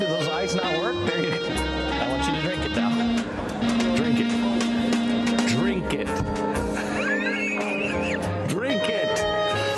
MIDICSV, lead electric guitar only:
0, 0, Header, 1, 2, 480
1, 0, Start_track
1, 0, Tempo, 848656
1, 1783, Time_signature, 12, 3, 24, 8
1, 5515, End_track
2, 0, Start_track
2, 0, Title_t, "Lead electric guitar"
2, 0, Program_c, 0, 29
2, 0, Note_on_c, 0, 75, 69
2, 104, Note_off_c, 0, 75, 0
2, 123, Note_on_c, 0, 70, 73
2, 346, Note_off_c, 0, 70, 0
2, 362, Note_on_c, 0, 65, 79
2, 585, Note_off_c, 0, 65, 0
2, 604, Note_on_c, 0, 70, 74
2, 826, Note_off_c, 0, 70, 0
2, 846, Note_on_c, 0, 63, 84
2, 1067, Note_off_c, 0, 63, 0
2, 1083, Note_on_c, 0, 61, 86
2, 1306, Note_off_c, 0, 61, 0
2, 1321, Note_on_c, 0, 63, 72
2, 1545, Note_off_c, 0, 63, 0
2, 1563, Note_on_c, 0, 58, 82
2, 1786, Note_off_c, 0, 58, 0
2, 2046, Note_on_c, 0, 58, 84
2, 2268, Note_off_c, 0, 58, 0
2, 2285, Note_on_c, 0, 58, 99
2, 3211, Note_off_c, 0, 58, 0
2, 4920, Note_on_c, 0, 75, 96
2, 5377, Note_off_c, 0, 75, 0
2, 5404, Note_on_c, 0, 73, 79
2, 5515, Note_off_c, 0, 73, 0
2, 5515, End_track
0, 0, End_of_file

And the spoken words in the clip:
Do those eyes not work? There you. I want you to drink it now. Drink it. Drink it. Drink it.